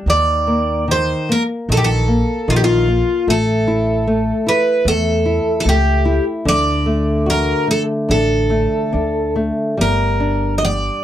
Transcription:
0, 0, Header, 1, 4, 480
1, 0, Start_track
1, 0, Tempo, 800000
1, 46, Time_signature, 4, 2, 24, 8
1, 4366, Tempo, 840336
1, 6514, End_track
2, 0, Start_track
2, 0, Title_t, "Twelve-string acoustic guitar"
2, 0, Program_c, 0, 25
2, 58, Note_on_c, 0, 74, 78
2, 518, Note_off_c, 0, 74, 0
2, 548, Note_on_c, 0, 72, 78
2, 788, Note_off_c, 0, 72, 0
2, 790, Note_on_c, 0, 70, 72
2, 854, Note_off_c, 0, 70, 0
2, 1031, Note_on_c, 0, 69, 73
2, 1063, Note_on_c, 0, 67, 69
2, 1067, Note_off_c, 0, 69, 0
2, 1102, Note_off_c, 0, 67, 0
2, 1106, Note_on_c, 0, 69, 79
2, 1500, Note_on_c, 0, 65, 73
2, 1511, Note_off_c, 0, 69, 0
2, 1535, Note_off_c, 0, 65, 0
2, 1538, Note_on_c, 0, 67, 61
2, 1578, Note_off_c, 0, 67, 0
2, 1583, Note_on_c, 0, 65, 73
2, 1952, Note_off_c, 0, 65, 0
2, 1981, Note_on_c, 0, 69, 82
2, 2689, Note_off_c, 0, 69, 0
2, 2691, Note_on_c, 0, 71, 75
2, 2925, Note_off_c, 0, 71, 0
2, 2927, Note_on_c, 0, 69, 79
2, 3355, Note_off_c, 0, 69, 0
2, 3362, Note_on_c, 0, 69, 60
2, 3401, Note_off_c, 0, 69, 0
2, 3412, Note_on_c, 0, 67, 72
2, 3743, Note_off_c, 0, 67, 0
2, 3891, Note_on_c, 0, 74, 84
2, 4376, Note_off_c, 0, 74, 0
2, 4379, Note_on_c, 0, 70, 74
2, 4591, Note_off_c, 0, 70, 0
2, 4612, Note_on_c, 0, 69, 66
2, 4675, Note_off_c, 0, 69, 0
2, 4841, Note_on_c, 0, 69, 64
2, 5542, Note_off_c, 0, 69, 0
2, 5814, Note_on_c, 0, 70, 69
2, 6229, Note_off_c, 0, 70, 0
2, 6253, Note_on_c, 0, 75, 54
2, 6288, Note_off_c, 0, 75, 0
2, 6291, Note_on_c, 0, 74, 75
2, 6514, Note_off_c, 0, 74, 0
2, 6514, End_track
3, 0, Start_track
3, 0, Title_t, "Nylon-string guitar"
3, 0, Program_c, 1, 24
3, 45, Note_on_c, 1, 51, 54
3, 283, Note_on_c, 1, 58, 43
3, 520, Note_off_c, 1, 51, 0
3, 525, Note_off_c, 1, 58, 0
3, 527, Note_on_c, 1, 51, 44
3, 768, Note_off_c, 1, 51, 0
3, 774, Note_on_c, 1, 58, 43
3, 1009, Note_off_c, 1, 58, 0
3, 1015, Note_on_c, 1, 51, 49
3, 1247, Note_on_c, 1, 58, 42
3, 1248, Note_off_c, 1, 51, 0
3, 1484, Note_off_c, 1, 58, 0
3, 1488, Note_on_c, 1, 51, 51
3, 1724, Note_off_c, 1, 51, 0
3, 1728, Note_on_c, 1, 58, 41
3, 1962, Note_off_c, 1, 58, 0
3, 1967, Note_on_c, 1, 57, 59
3, 2206, Note_on_c, 1, 64, 50
3, 2436, Note_off_c, 1, 64, 0
3, 2438, Note_off_c, 1, 57, 0
3, 2445, Note_on_c, 1, 57, 50
3, 2674, Note_off_c, 1, 57, 0
3, 2679, Note_on_c, 1, 64, 46
3, 2912, Note_off_c, 1, 64, 0
3, 2918, Note_on_c, 1, 57, 55
3, 3153, Note_off_c, 1, 57, 0
3, 3153, Note_on_c, 1, 64, 47
3, 3389, Note_off_c, 1, 64, 0
3, 3389, Note_on_c, 1, 57, 50
3, 3627, Note_off_c, 1, 57, 0
3, 3632, Note_on_c, 1, 64, 47
3, 3871, Note_off_c, 1, 64, 0
3, 3872, Note_on_c, 1, 50, 58
3, 4116, Note_on_c, 1, 57, 47
3, 4356, Note_off_c, 1, 57, 0
3, 4358, Note_on_c, 1, 66, 42
3, 4589, Note_off_c, 1, 66, 0
3, 4592, Note_on_c, 1, 57, 44
3, 4826, Note_off_c, 1, 57, 0
3, 4828, Note_on_c, 1, 62, 46
3, 5064, Note_on_c, 1, 57, 44
3, 5065, Note_off_c, 1, 62, 0
3, 5305, Note_off_c, 1, 57, 0
3, 5308, Note_on_c, 1, 62, 45
3, 5550, Note_off_c, 1, 62, 0
3, 5554, Note_on_c, 1, 57, 43
3, 5778, Note_off_c, 1, 50, 0
3, 5790, Note_off_c, 1, 57, 0
3, 5793, Note_on_c, 1, 55, 49
3, 6036, Note_on_c, 1, 62, 43
3, 6274, Note_off_c, 1, 55, 0
3, 6276, Note_off_c, 1, 62, 0
3, 6281, Note_on_c, 1, 55, 42
3, 6514, Note_off_c, 1, 55, 0
3, 6514, End_track
4, 0, Start_track
4, 0, Title_t, "Upright bass"
4, 0, Program_c, 2, 32
4, 37, Note_on_c, 2, 39, 70
4, 672, Note_off_c, 2, 39, 0
4, 1012, Note_on_c, 2, 34, 78
4, 1324, Note_off_c, 2, 34, 0
4, 1488, Note_on_c, 2, 34, 79
4, 1801, Note_off_c, 2, 34, 0
4, 1964, Note_on_c, 2, 33, 69
4, 2583, Note_off_c, 2, 33, 0
4, 2911, Note_on_c, 2, 40, 81
4, 3226, Note_off_c, 2, 40, 0
4, 3392, Note_on_c, 2, 37, 77
4, 3708, Note_off_c, 2, 37, 0
4, 3873, Note_on_c, 2, 38, 73
4, 4505, Note_off_c, 2, 38, 0
4, 4834, Note_on_c, 2, 33, 77
4, 5148, Note_off_c, 2, 33, 0
4, 5315, Note_on_c, 2, 38, 66
4, 5632, Note_off_c, 2, 38, 0
4, 5800, Note_on_c, 2, 31, 70
4, 6424, Note_off_c, 2, 31, 0
4, 6514, End_track
0, 0, End_of_file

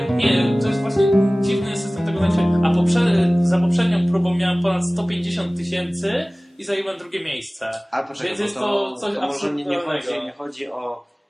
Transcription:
0, 0, Header, 1, 2, 480
1, 0, Start_track
1, 0, Key_signature, -4, "minor"
1, 0, Tempo, 424929
1, 272, Time_signature, 4, 2, 24, 8
1, 759, Tempo, 478851
1, 1719, Tempo, 533333
1, 5079, Tempo, 540541
1, 8589, End_track
2, 0, Start_track
2, 0, Title_t, "Nylon-string guitar"
2, 0, Program_c, 0, 24
2, 0, Note_on_c, 0, 70, 84
2, 95, Note_on_c, 0, 47, 56
2, 249, Note_on_c, 0, 46, 66
2, 252, Note_off_c, 0, 47, 0
2, 256, Note_on_c, 0, 49, 43
2, 261, Note_off_c, 0, 70, 0
2, 263, Note_on_c, 0, 56, 47
2, 266, Note_on_c, 0, 68, 96
2, 275, Note_on_c, 0, 60, 47
2, 734, Note_off_c, 0, 49, 0
2, 747, Note_on_c, 0, 49, 54
2, 748, Note_off_c, 0, 46, 0
2, 1045, Note_off_c, 0, 60, 0
2, 1049, Note_on_c, 0, 67, 68
2, 1193, Note_off_c, 0, 49, 0
2, 1210, Note_off_c, 0, 56, 0
2, 1210, Note_on_c, 0, 48, 62
2, 1214, Note_off_c, 0, 68, 0
2, 1215, Note_on_c, 0, 55, 46
2, 1222, Note_on_c, 0, 56, 43
2, 1530, Note_off_c, 0, 56, 0
2, 1542, Note_on_c, 0, 56, 38
2, 1700, Note_off_c, 0, 48, 0
2, 1704, Note_on_c, 0, 49, 53
2, 2023, Note_off_c, 0, 49, 0
2, 2025, Note_off_c, 0, 55, 0
2, 2029, Note_on_c, 0, 52, 50
2, 2195, Note_on_c, 0, 41, 58
2, 2197, Note_off_c, 0, 67, 0
2, 2198, Note_off_c, 0, 52, 0
2, 2239, Note_on_c, 0, 53, 56
2, 2278, Note_off_c, 0, 56, 0
2, 2289, Note_on_c, 0, 56, 47
2, 2332, Note_on_c, 0, 63, 50
2, 2389, Note_on_c, 0, 65, 72
2, 2994, Note_off_c, 0, 56, 0
2, 2995, Note_off_c, 0, 65, 0
2, 2998, Note_on_c, 0, 68, 59
2, 3045, Note_off_c, 0, 63, 0
2, 3049, Note_on_c, 0, 72, 60
2, 3114, Note_on_c, 0, 77, 54
2, 5814, Note_off_c, 0, 41, 0
2, 5858, Note_off_c, 0, 53, 0
2, 6606, Note_off_c, 0, 68, 0
2, 6656, Note_off_c, 0, 72, 0
2, 6721, Note_off_c, 0, 77, 0
2, 8589, End_track
0, 0, End_of_file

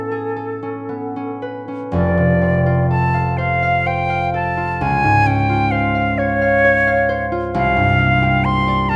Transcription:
0, 0, Header, 1, 3, 480
1, 0, Start_track
1, 0, Key_signature, -1, "major"
1, 0, Tempo, 1043478
1, 886, Time_signature, 6, 3, 24, 8
1, 886, Tempo, 969305
1, 1846, Tempo, 950872
1, 2326, Tempo, 907716
1, 4514, End_track
2, 0, Start_track
2, 0, Title_t, "Flute"
2, 0, Program_c, 0, 73
2, 0, Note_on_c, 0, 69, 59
2, 646, Note_off_c, 0, 69, 0
2, 882, Note_on_c, 0, 74, 72
2, 1348, Note_off_c, 0, 74, 0
2, 1368, Note_on_c, 0, 81, 72
2, 1602, Note_on_c, 0, 77, 72
2, 1609, Note_off_c, 0, 81, 0
2, 1848, Note_on_c, 0, 79, 68
2, 1856, Note_off_c, 0, 77, 0
2, 2084, Note_off_c, 0, 79, 0
2, 2087, Note_on_c, 0, 81, 74
2, 2328, Note_on_c, 0, 80, 72
2, 2336, Note_off_c, 0, 81, 0
2, 2564, Note_on_c, 0, 79, 76
2, 2571, Note_off_c, 0, 80, 0
2, 2800, Note_on_c, 0, 77, 74
2, 2807, Note_off_c, 0, 79, 0
2, 3048, Note_on_c, 0, 73, 84
2, 3056, Note_off_c, 0, 77, 0
2, 3624, Note_off_c, 0, 73, 0
2, 3770, Note_on_c, 0, 77, 84
2, 4246, Note_on_c, 0, 84, 88
2, 4254, Note_off_c, 0, 77, 0
2, 4481, Note_on_c, 0, 81, 96
2, 4489, Note_off_c, 0, 84, 0
2, 4514, Note_off_c, 0, 81, 0
2, 4514, End_track
3, 0, Start_track
3, 0, Title_t, "Harp"
3, 0, Program_c, 1, 46
3, 0, Note_on_c, 1, 45, 46
3, 0, Note_on_c, 1, 61, 35
3, 0, Note_on_c, 1, 69, 33
3, 0, Note_on_c, 1, 71, 39
3, 53, Note_on_c, 1, 68, 30
3, 162, Note_off_c, 1, 69, 0
3, 167, Note_on_c, 1, 69, 38
3, 253, Note_off_c, 1, 68, 0
3, 283, Note_off_c, 1, 61, 0
3, 288, Note_on_c, 1, 61, 33
3, 409, Note_on_c, 1, 59, 31
3, 529, Note_off_c, 1, 61, 0
3, 534, Note_on_c, 1, 61, 33
3, 614, Note_off_c, 1, 59, 0
3, 648, Note_off_c, 1, 71, 0
3, 654, Note_on_c, 1, 71, 35
3, 767, Note_off_c, 1, 61, 0
3, 773, Note_on_c, 1, 61, 32
3, 882, Note_on_c, 1, 29, 53
3, 888, Note_on_c, 1, 41, 53
3, 907, Note_off_c, 1, 45, 0
3, 907, Note_off_c, 1, 61, 0
3, 907, Note_off_c, 1, 71, 0
3, 1010, Note_on_c, 1, 48, 42
3, 1129, Note_on_c, 1, 60, 39
3, 1250, Note_on_c, 1, 65, 45
3, 1366, Note_off_c, 1, 69, 0
3, 1372, Note_on_c, 1, 69, 42
3, 1487, Note_on_c, 1, 77, 42
3, 1606, Note_on_c, 1, 72, 48
3, 1722, Note_off_c, 1, 77, 0
3, 1728, Note_on_c, 1, 77, 46
3, 1838, Note_off_c, 1, 72, 0
3, 1844, Note_on_c, 1, 72, 47
3, 1957, Note_off_c, 1, 77, 0
3, 1963, Note_on_c, 1, 77, 48
3, 2079, Note_off_c, 1, 69, 0
3, 2085, Note_on_c, 1, 69, 44
3, 2197, Note_off_c, 1, 65, 0
3, 2203, Note_on_c, 1, 65, 41
3, 2323, Note_on_c, 1, 37, 58
3, 2343, Note_off_c, 1, 29, 0
3, 2344, Note_off_c, 1, 69, 0
3, 2347, Note_off_c, 1, 41, 0
3, 2347, Note_off_c, 1, 48, 0
3, 2442, Note_on_c, 1, 44, 44
3, 2563, Note_on_c, 1, 61, 48
3, 2679, Note_off_c, 1, 65, 0
3, 2685, Note_on_c, 1, 65, 46
3, 2798, Note_off_c, 1, 72, 0
3, 2804, Note_on_c, 1, 72, 47
3, 2919, Note_off_c, 1, 77, 0
3, 2925, Note_on_c, 1, 77, 47
3, 3053, Note_on_c, 1, 73, 51
3, 3119, Note_off_c, 1, 60, 0
3, 3165, Note_off_c, 1, 77, 0
3, 3171, Note_on_c, 1, 77, 50
3, 3287, Note_off_c, 1, 73, 0
3, 3294, Note_on_c, 1, 73, 52
3, 3406, Note_off_c, 1, 77, 0
3, 3413, Note_on_c, 1, 77, 51
3, 3522, Note_off_c, 1, 72, 0
3, 3528, Note_on_c, 1, 72, 53
3, 3644, Note_off_c, 1, 65, 0
3, 3650, Note_on_c, 1, 65, 51
3, 3769, Note_on_c, 1, 36, 64
3, 3783, Note_off_c, 1, 44, 0
3, 3783, Note_off_c, 1, 61, 0
3, 3784, Note_off_c, 1, 37, 0
3, 3788, Note_off_c, 1, 73, 0
3, 3887, Note_on_c, 1, 43, 48
3, 4005, Note_on_c, 1, 58, 52
3, 4129, Note_on_c, 1, 67, 51
3, 4245, Note_off_c, 1, 72, 0
3, 4251, Note_on_c, 1, 72, 44
3, 4368, Note_on_c, 1, 74, 52
3, 4489, Note_on_c, 1, 70, 57
3, 4514, Note_off_c, 1, 36, 0
3, 4514, Note_off_c, 1, 43, 0
3, 4514, Note_off_c, 1, 58, 0
3, 4514, Note_off_c, 1, 65, 0
3, 4514, Note_off_c, 1, 67, 0
3, 4514, Note_off_c, 1, 70, 0
3, 4514, Note_off_c, 1, 72, 0
3, 4514, Note_off_c, 1, 74, 0
3, 4514, Note_off_c, 1, 77, 0
3, 4514, End_track
0, 0, End_of_file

